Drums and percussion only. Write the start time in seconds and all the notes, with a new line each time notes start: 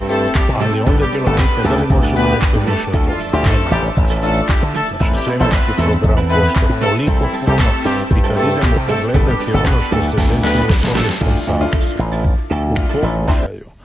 0.09 open hi-hat, shaker
0.23 shaker
0.35 kick, clap, closed hi-hat, shaker
0.49 shaker
0.60 open hi-hat, shaker
0.74 shaker
0.87 kick, closed hi-hat, shaker
1.00 shaker
1.13 open hi-hat, shaker
1.26 shaker
1.38 kick, clap, closed hi-hat, shaker
1.52 shaker
1.64 open hi-hat, shaker
1.78 shaker
1.90 kick, closed hi-hat, shaker
2.04 shaker
2.16 open hi-hat, shaker
2.30 shaker
2.42 kick, clap, closed hi-hat, shaker
2.55 shaker
2.67 open hi-hat, shaker
2.81 shaker
2.93 kick, closed hi-hat, shaker
3.07 shaker
3.20 open hi-hat, shaker
3.33 shaker
3.45 kick, clap, closed hi-hat, shaker
3.59 shaker
3.71 open hi-hat, shaker
3.85 shaker
3.97 kick, closed hi-hat, shaker
4.11 shaker
4.23 open hi-hat, shaker
4.37 shaker
4.49 kick, clap, closed hi-hat, shaker
4.62 shaker
4.74 open hi-hat, shaker
4.88 shaker
5.00 kick, closed hi-hat, shaker
5.14 shaker
5.26 open hi-hat, shaker
5.40 shaker
5.52 kick, clap, closed hi-hat, shaker
5.66 shaker
5.78 open hi-hat, shaker
5.92 shaker
6.04 kick, closed hi-hat, shaker
6.17 shaker
6.30 open hi-hat, shaker
6.44 shaker
6.55 kick, clap, closed hi-hat, shaker
6.69 shaker
6.81 open hi-hat, shaker
6.95 shaker
7.07 kick, closed hi-hat, shaker
7.21 shaker
7.33 open hi-hat, shaker
7.47 shaker
7.59 kick, clap, closed hi-hat, shaker
7.73 shaker
7.85 open hi-hat, shaker
7.99 shaker
8.11 kick, closed hi-hat, shaker
8.24 shaker
8.37 open hi-hat, shaker
8.50 shaker
8.62 kick, clap, closed hi-hat, shaker
8.76 shaker
8.88 open hi-hat, shaker
9.02 shaker
9.14 kick, closed hi-hat, shaker
9.28 shaker
9.40 open hi-hat, shaker
9.54 shaker
9.66 kick, clap, closed hi-hat, shaker
9.80 shaker
9.92 open hi-hat, shaker
10.05 shaker
10.18 kick, snare, closed hi-hat, shaker
10.31 shaker
10.44 snare, open hi-hat, shaker
10.57 shaker
10.69 kick, snare, clap, closed hi-hat, shaker
10.83 snare, shaker
10.95 snare, open hi-hat, shaker
11.09 snare, shaker
11.21 kick, crash
11.73 finger snap, kick, clap
11.98 clap
12.24 kick
12.76 finger snap, kick, clap
13.28 kick, shaker
13.42 shaker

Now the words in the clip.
Ali onda je bilo pitanje da li možemo nešto više od toga. Nema novca. Znači svemirski program košta toliko puno i kad idemo pogledati ono što se desilo Sovjetskom savezu u pokušaju